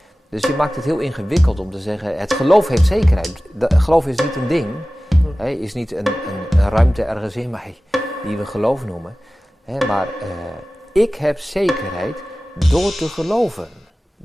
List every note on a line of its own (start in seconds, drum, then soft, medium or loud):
0.43 cross-stick loud
0.43 closed hi-hat medium
1.37 kick loud
1.37 closed hi-hat medium
2.31 cross-stick loud
2.31 closed hi-hat medium
2.77 kick medium
2.77 closed hi-hat medium
3.03 kick medium
3.24 closed hi-hat medium
3.71 kick medium
4.18 cross-stick loud
4.18 closed hi-hat medium
5.12 kick loud
6.06 cross-stick loud
6.52 kick medium
6.78 kick medium
7.94 cross-stick loud
9.81 cross-stick loud
11.69 cross-stick loud
12.62 kick medium
12.62 crash medium